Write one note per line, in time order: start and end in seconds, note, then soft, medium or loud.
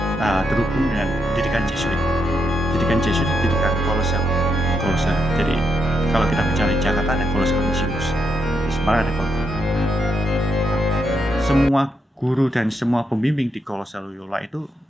0.00 0.13 G#1 medium
0.00 0.13 G#2 medium
0.00 0.15 G#3 medium
0.00 0.13 G#5 medium
0.17 1.67 C#1 medium
0.17 1.67 C#2 medium
0.17 0.40 G#5 medium
0.43 0.66 C#5 medium
0.69 0.84 C#4 medium
0.69 0.92 E4 medium
0.95 1.17 G#5 medium
1.20 1.36 G#2 medium
1.20 1.43 C#5 medium
1.37 1.52 C#4 medium
1.46 1.67 G#5 medium
1.54 1.69 G#2 medium
1.71 3.21 E1 medium
1.71 3.20 E2 medium
1.71 1.94 G#5 loud
1.96 2.19 C#5 medium
2.23 2.38 C#4 medium
2.23 2.46 G#4 medium
2.48 2.71 G#5 medium
2.73 2.88 E3 medium
2.73 2.96 C#5 medium
2.90 3.06 C#4 medium
2.99 3.21 G#5 medium
3.06 3.21 E3 medium
3.23 4.73 F1 loud
3.23 4.73 F2 medium
3.23 3.47 G#5 loud
3.49 3.72 C#5 medium
3.75 3.90 C#4 medium
3.75 3.98 G#4 medium
4.00 4.23 G#5 medium
4.25 4.41 F3 medium
4.25 4.49 C#5 medium
4.43 4.59 C#4 medium
4.52 4.74 G#5 medium
4.61 4.76 F3 medium
4.78 6.28 D#1 medium
4.78 6.28 D#2 loud
4.78 5.01 G5 loud
5.04 5.26 D#5 loud
5.28 5.44 A#3 medium
5.28 5.51 A#4 medium
5.54 5.77 G5 medium
5.80 5.96 A#2 medium
5.80 6.03 D#5 medium
5.98 6.13 A#3 medium
6.06 6.28 G5 medium
6.15 6.29 A#2 medium
6.32 7.84 F1 loud
6.32 7.84 F2 medium
6.32 6.55 G#5 loud
6.57 6.80 C5 medium
6.82 6.98 G#3 medium
6.82 7.06 G#4 medium
7.08 7.32 G#5 medium
7.34 7.50 C3 medium
7.34 7.58 C5 medium
7.52 7.68 G#3 medium
7.61 7.84 G#5 medium
7.70 7.85 C3 medium
7.88 9.43 D#1 medium
7.88 9.43 D#2 medium
7.88 8.12 G5 medium
8.14 8.38 D#5 medium
8.41 8.57 A#3 medium
8.41 8.65 A#4 medium
8.68 8.91 G5 medium
8.94 9.10 A#2 medium
8.94 9.17 D#5 medium
9.11 9.27 A#3 medium
9.20 9.42 G5 medium
9.29 9.44 A#2 medium
9.46 10.98 G#1 medium
9.46 10.98 G#2 medium
9.46 9.58 D#5 medium
9.60 9.71 C5 medium
9.72 9.84 D#3 medium
9.72 9.84 C4 medium
9.86 9.97 D#5 medium
9.98 10.10 F5 medium
10.12 10.23 D#5 medium
10.25 10.36 C4 medium
10.25 10.36 C5 medium
10.38 10.49 D#5 medium
10.51 10.62 C5 medium
10.63 10.75 D#5 medium
10.76 10.88 C5 medium
10.89 11.00 C4 medium
10.89 11.00 D#5 medium
11.03 11.69 A#1 loud
11.03 11.69 A#2 loud
11.03 11.14 C#5 medium
11.16 11.27 A#4 medium
11.29 11.40 A#3 loud
11.29 11.40 C#4 medium
11.42 11.53 C#5 medium
11.54 11.65 D#5 medium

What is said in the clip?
eh, terhubung dengan didikan Jesuit. Didikan Jesuit itu didikan kolose, Pak. Kolose. Jadi kalau kita bicara di Jakarta ada kolose Canisius, di Semarang ada kolose Loyola. Eh, semua guru dan semua pembimbing di kolose Loyola itu